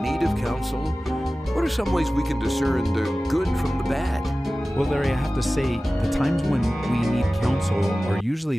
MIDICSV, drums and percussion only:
0, 0, Header, 1, 2, 480
1, 0, Start_track
1, 0, Tempo, 398671
1, 306, Time_signature, 4, 2, 24, 8
1, 9881, End_track
2, 0, Start_track
2, 0, Title_t, "Drums"
2, 62, Note_on_c, 9, 36, 48
2, 64, Note_on_c, 9, 42, 44
2, 183, Note_off_c, 9, 36, 0
2, 184, Note_off_c, 9, 42, 0
2, 305, Note_on_c, 9, 36, 55
2, 307, Note_on_c, 9, 42, 54
2, 425, Note_off_c, 9, 36, 0
2, 428, Note_off_c, 9, 42, 0
2, 545, Note_on_c, 9, 37, 62
2, 545, Note_on_c, 9, 42, 45
2, 665, Note_off_c, 9, 37, 0
2, 665, Note_off_c, 9, 42, 0
2, 794, Note_on_c, 9, 42, 39
2, 914, Note_off_c, 9, 42, 0
2, 1027, Note_on_c, 9, 42, 40
2, 1028, Note_on_c, 9, 36, 56
2, 1148, Note_off_c, 9, 42, 0
2, 1149, Note_off_c, 9, 36, 0
2, 1271, Note_on_c, 9, 36, 56
2, 1274, Note_on_c, 9, 37, 59
2, 1274, Note_on_c, 9, 42, 49
2, 1391, Note_off_c, 9, 36, 0
2, 1395, Note_off_c, 9, 37, 0
2, 1395, Note_off_c, 9, 42, 0
2, 1515, Note_on_c, 9, 42, 42
2, 1636, Note_off_c, 9, 42, 0
2, 1755, Note_on_c, 9, 42, 44
2, 1876, Note_off_c, 9, 42, 0
2, 1991, Note_on_c, 9, 36, 47
2, 1991, Note_on_c, 9, 42, 40
2, 2112, Note_off_c, 9, 36, 0
2, 2112, Note_off_c, 9, 42, 0
2, 2232, Note_on_c, 9, 36, 58
2, 2235, Note_on_c, 9, 37, 62
2, 2235, Note_on_c, 9, 42, 57
2, 2352, Note_off_c, 9, 36, 0
2, 2355, Note_off_c, 9, 37, 0
2, 2355, Note_off_c, 9, 42, 0
2, 2474, Note_on_c, 9, 42, 44
2, 2595, Note_off_c, 9, 42, 0
2, 2704, Note_on_c, 9, 42, 46
2, 2824, Note_off_c, 9, 42, 0
2, 2950, Note_on_c, 9, 37, 56
2, 2950, Note_on_c, 9, 42, 41
2, 2952, Note_on_c, 9, 36, 58
2, 3070, Note_off_c, 9, 37, 0
2, 3070, Note_off_c, 9, 42, 0
2, 3072, Note_off_c, 9, 36, 0
2, 3189, Note_on_c, 9, 42, 57
2, 3193, Note_on_c, 9, 36, 58
2, 3310, Note_off_c, 9, 42, 0
2, 3313, Note_off_c, 9, 36, 0
2, 3435, Note_on_c, 9, 42, 49
2, 3555, Note_off_c, 9, 42, 0
2, 3675, Note_on_c, 9, 37, 59
2, 3675, Note_on_c, 9, 42, 44
2, 3795, Note_off_c, 9, 37, 0
2, 3795, Note_off_c, 9, 42, 0
2, 3912, Note_on_c, 9, 42, 42
2, 3913, Note_on_c, 9, 36, 49
2, 4033, Note_off_c, 9, 42, 0
2, 4034, Note_off_c, 9, 36, 0
2, 4151, Note_on_c, 9, 42, 58
2, 4154, Note_on_c, 9, 36, 61
2, 4272, Note_off_c, 9, 42, 0
2, 4275, Note_off_c, 9, 36, 0
2, 4396, Note_on_c, 9, 37, 62
2, 4396, Note_on_c, 9, 42, 48
2, 4517, Note_off_c, 9, 37, 0
2, 4517, Note_off_c, 9, 42, 0
2, 4636, Note_on_c, 9, 42, 44
2, 4756, Note_off_c, 9, 42, 0
2, 4872, Note_on_c, 9, 36, 53
2, 4874, Note_on_c, 9, 42, 42
2, 4992, Note_off_c, 9, 36, 0
2, 4994, Note_off_c, 9, 42, 0
2, 5112, Note_on_c, 9, 37, 60
2, 5112, Note_on_c, 9, 42, 53
2, 5113, Note_on_c, 9, 36, 57
2, 5232, Note_off_c, 9, 37, 0
2, 5232, Note_off_c, 9, 42, 0
2, 5233, Note_off_c, 9, 36, 0
2, 5349, Note_on_c, 9, 42, 41
2, 5470, Note_off_c, 9, 42, 0
2, 5593, Note_on_c, 9, 42, 43
2, 5713, Note_off_c, 9, 42, 0
2, 5825, Note_on_c, 9, 42, 38
2, 5828, Note_on_c, 9, 36, 53
2, 5945, Note_off_c, 9, 42, 0
2, 5949, Note_off_c, 9, 36, 0
2, 6066, Note_on_c, 9, 37, 57
2, 6066, Note_on_c, 9, 42, 55
2, 6069, Note_on_c, 9, 36, 60
2, 6187, Note_off_c, 9, 37, 0
2, 6187, Note_off_c, 9, 42, 0
2, 6190, Note_off_c, 9, 36, 0
2, 6313, Note_on_c, 9, 42, 44
2, 6433, Note_off_c, 9, 42, 0
2, 6556, Note_on_c, 9, 42, 42
2, 6677, Note_off_c, 9, 42, 0
2, 6787, Note_on_c, 9, 37, 62
2, 6787, Note_on_c, 9, 42, 42
2, 6788, Note_on_c, 9, 36, 55
2, 6907, Note_off_c, 9, 37, 0
2, 6907, Note_off_c, 9, 42, 0
2, 6909, Note_off_c, 9, 36, 0
2, 7029, Note_on_c, 9, 36, 57
2, 7034, Note_on_c, 9, 42, 59
2, 7149, Note_off_c, 9, 36, 0
2, 7155, Note_off_c, 9, 42, 0
2, 7271, Note_on_c, 9, 42, 43
2, 7391, Note_off_c, 9, 42, 0
2, 7512, Note_on_c, 9, 37, 59
2, 7512, Note_on_c, 9, 42, 47
2, 7633, Note_off_c, 9, 37, 0
2, 7633, Note_off_c, 9, 42, 0
2, 7744, Note_on_c, 9, 36, 51
2, 7748, Note_on_c, 9, 42, 43
2, 7865, Note_off_c, 9, 36, 0
2, 7869, Note_off_c, 9, 42, 0
2, 7980, Note_on_c, 9, 42, 44
2, 7981, Note_on_c, 9, 36, 64
2, 7981, Note_on_c, 9, 82, 66
2, 8100, Note_off_c, 9, 42, 0
2, 8101, Note_off_c, 9, 36, 0
2, 8102, Note_off_c, 9, 82, 0
2, 8222, Note_on_c, 9, 37, 63
2, 8222, Note_on_c, 9, 42, 28
2, 8223, Note_on_c, 9, 82, 24
2, 8342, Note_off_c, 9, 37, 0
2, 8342, Note_off_c, 9, 42, 0
2, 8344, Note_off_c, 9, 82, 0
2, 8464, Note_on_c, 9, 42, 43
2, 8467, Note_on_c, 9, 82, 64
2, 8585, Note_off_c, 9, 42, 0
2, 8587, Note_off_c, 9, 82, 0
2, 8696, Note_on_c, 9, 42, 28
2, 8699, Note_on_c, 9, 36, 58
2, 8707, Note_on_c, 9, 82, 28
2, 8816, Note_off_c, 9, 42, 0
2, 8819, Note_off_c, 9, 36, 0
2, 8828, Note_off_c, 9, 82, 0
2, 8938, Note_on_c, 9, 37, 59
2, 8938, Note_on_c, 9, 42, 40
2, 8939, Note_on_c, 9, 36, 59
2, 8943, Note_on_c, 9, 82, 66
2, 9058, Note_off_c, 9, 37, 0
2, 9058, Note_off_c, 9, 42, 0
2, 9059, Note_off_c, 9, 36, 0
2, 9064, Note_off_c, 9, 82, 0
2, 9175, Note_on_c, 9, 42, 27
2, 9182, Note_on_c, 9, 82, 28
2, 9295, Note_off_c, 9, 42, 0
2, 9303, Note_off_c, 9, 82, 0
2, 9419, Note_on_c, 9, 42, 44
2, 9424, Note_on_c, 9, 82, 67
2, 9539, Note_off_c, 9, 42, 0
2, 9544, Note_off_c, 9, 82, 0
2, 9654, Note_on_c, 9, 42, 24
2, 9660, Note_on_c, 9, 82, 28
2, 9774, Note_off_c, 9, 42, 0
2, 9781, Note_off_c, 9, 82, 0
2, 9881, End_track
0, 0, End_of_file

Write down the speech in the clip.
need of counsel, what are some ways we can discern the good from the bad? Well, Larry, I have to say, the times when we need counsel are usually